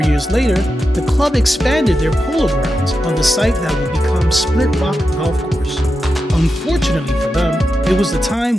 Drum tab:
CC |----------------|----------------|----------------|x---------------|
HH |x-xxx-xxx-xxx-xx|x-xxx-xxx-xxx-xx|x-xxx-xxx-xxx-xx|x-xxx-xxx-xxx-xx|
CP |----------------|----------------|------------x-xx|----------------|
SD |----o-------o---|----o-------o---|----o-----------|----o-------o---|
BD |o-----o-o-o---o-|o---------o-----|o-----o-o-o-----|o---------o-----|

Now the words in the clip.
years later, the club expanded their polo grounds on the site that will become Split Rock Golf Course. Unfortunately for them, it was the time